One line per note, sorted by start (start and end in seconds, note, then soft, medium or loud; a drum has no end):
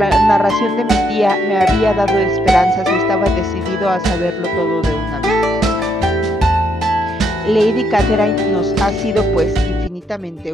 0.00 1.69 D3 medium
0.00 0.12 D4 medium
0.00 1.29 F#4 medium
0.00 0.11 G4 medium
0.00 0.11 B5 loud
0.11 0.48 A1 medium
0.11 0.90 D4 medium
0.11 0.50 F#4 medium
0.11 0.49 A5 loud
0.11 kick medium
0.50 2.47 A3 medium
0.50 0.89 E4 medium
0.50 0.91 C6 medium
0.89 1.64 D4 medium
0.89 1.28 F#4 medium
0.89 1.59 F#5 medium
0.89 kick medium
0.89 snare medium
1.30 1.64 F#4 medium
1.30 1.68 G4 medium
1.61 1.68 F#5 medium
1.67 3.22 A1 medium
1.67 4.82 A2 medium
1.67 2.85 E4 medium
1.67 2.07 F#4 medium
1.67 2.04 E5 loud
1.67 kick medium
2.08 4.79 C4 medium
2.08 2.47 G4 medium
2.08 2.47 G5 medium
2.47 3.25 A3 medium
2.47 2.86 A4 medium
2.47 2.86 F#5 loud
2.47 kick medium
2.47 snare medium
2.86 4.43 E4 medium
2.86 3.25 G4 medium
2.86 3.88 E5 medium
3.26 3.63 E2 medium
3.26 4.04 A3 medium
3.26 3.65 F#4 medium
3.26 kick medium
3.65 4.79 E3 medium
3.65 4.04 E4 medium
3.88 4.40 D5 medium
4.04 4.79 A3 medium
4.04 4.43 F#4 medium
4.04 kick medium
4.04 snare medium
4.44 4.83 E4 medium
4.44 4.83 G4 medium
4.83 5.98 A1 medium
4.83 7.98 A2 medium
4.83 5.63 E4 medium
4.83 5.23 E4 medium
4.83 kick medium
4.83 snare soft
5.23 5.62 A3 medium
5.23 5.62 G4 medium
5.23 5.42 A4 medium
5.23 snare soft
5.43 5.62 D5 medium
5.62 7.94 A3 medium
5.62 7.95 C4 medium
5.62 8.00 E4 medium
5.62 6.01 A4 medium
5.62 5.82 E5 medium
5.62 kick medium
5.62 snare medium
5.82 6.01 D5 medium
5.82 snare soft
6.01 6.39 E2 medium
6.01 6.40 G4 medium
6.01 6.41 G5 medium
6.01 snare soft
6.22 snare soft
6.41 7.95 E2 medium
6.41 6.80 F#4 medium
6.41 6.80 A5 medium
6.41 kick medium
6.41 snare soft
6.81 7.20 E4 medium
6.81 9.14 A5 medium
6.81 snare soft
7.20 7.94 E3 medium
7.20 7.59 F#4 medium
7.20 kick medium
7.20 snare medium
7.59 7.99 G4 medium
7.59 snare soft
7.99 9.13 A1 medium
7.99 9.88 A2 medium
7.99 9.88 D3 medium
7.99 8.36 A3 medium
7.99 8.78 D4 medium
7.99 8.37 F#4 medium
7.99 8.78 F#4 medium
7.99 kick medium
7.99 snare soft
8.38 8.76 A3 medium
8.38 8.77 G4 medium
8.38 snare soft
8.77 9.88 A3 soft
8.77 9.88 D4 medium
8.77 9.88 F#4 medium
8.77 9.16 A4 medium
8.77 kick medium
8.77 snare medium
8.97 snare soft
9.16 9.54 A1 medium
9.16 9.55 G4 medium
9.16 snare soft
9.37 snare soft
9.55 9.88 A1 medium
9.55 9.88 F#4 medium
9.55 kick medium
9.55 snare soft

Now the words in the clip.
narración de mi tía me había dado esperanzas y estaba decidido a saberlo todo de una vez. Lady Catherine nos ha sido pues infinitamente